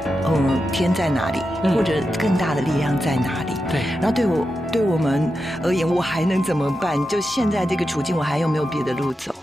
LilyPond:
<<
  \new Staff \with { instrumentName = "Grand piano" } { \time 6/8 \key e \major \tempo 4. = 67 << { r8. ais''8 r4. r16 | r8. a''8 r4 a''8 r16 | r8. gis''8 r4. r16 | \key c \major r2 d'''16 r8. |
r2 d'''16 r8. | } \\ { cis''16 e'16 cis,8 e'16 ais''16 e''16 dis''16 e''16 ais''16 e'16 cis''16 | cis''16 fis'16 a,8 fis'16 a''16 dis''16 fis'16 fis,8 fis'16 a''16 | e''16 e'16 b,8 e'16 gis''16 e''16 dis''16 e''16 gis''16 e'16 e''16 | e''16 c'''16 g''16 c'''16 e''16 c'''16 g''16 c'''8 c'''16 g''16 c'''16 |
e''16 c'''16 g''16 c'''16 e''16 c'''16 g''16 c'''8 c'''16 g''16 c'''16 | } >> }
  \new Staff \with { instrumentName = "Grand piano" } { \clef bass \time 6/8 \key e \major fis,,2. | a,,4. b,,4. | <e,, e,>2. | \key c \major c,2. |
e,2. | }
>>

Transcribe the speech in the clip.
嗯，天在哪里？或者更大的力量在哪里？对。然后对我对我们而言，我还能怎么办？就现在这个处境，我还有没有别的路走？